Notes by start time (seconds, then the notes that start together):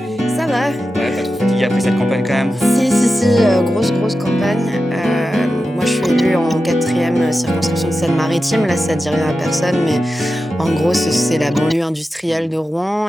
Already playing: A2
0.18 B2 A3 D4 F#4
0.47 A3 D4 F#4
0.79 F#2
0.95 A3 D4 F#4
1.39 B2 G3 D4 F#4
1.70 G3 D4 F#4
1.83 G3 D4 F#4
2.00 B2
2.30 G3 D4 F#4
2.60 C#3 G#3 B3 F4
2.90 G#3 B3 F4
3.21 G#2
3.37 G#3 B3 F4
3.82 C#3 F#3 B3 E4
4.25 F#3 B3 E4
4.43 C#3
4.73 F#3 B3 E4
5.03 D3 A3 B3 F#4
5.33 A3 B3 F#4
5.64 D3
5.81 A3 B3 F#4
6.09 B3 D4 G4
6.25 E3
6.69 B3 D4 G4
6.86 B2
7.15 B3 D4 G4
7.47 F#2 E3 A#3 C#4
7.62 E3 A#3 C#4
8.07 C#3 E3 A#3 C#4
8.51 E3 A#3 C#4
8.68 F#2 E3 A#3 C#4
9.12 E3 A#3 C#4
9.29 C#3
9.44 E3 A#3 C#4
9.72 A3 D4 F#4
9.90 B2
10.19 A3 D4 F#4
10.50 F#2
10.65 A3 D4 F#4
10.94 A3 D4 F#4
11.11 B2
11.55 A3 D4 F#4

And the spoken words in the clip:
Ça va. Ouais, pas trop fatigué après cette campagne quand même Si, si, si, euh, grosse, grosse campagne. Euh, moi, je suis élue en quatrième circonscription de Seine-Maritime. Là, ça ne dit rien à personne, mais en gros, c'est la banlieue industrielle de Rouen.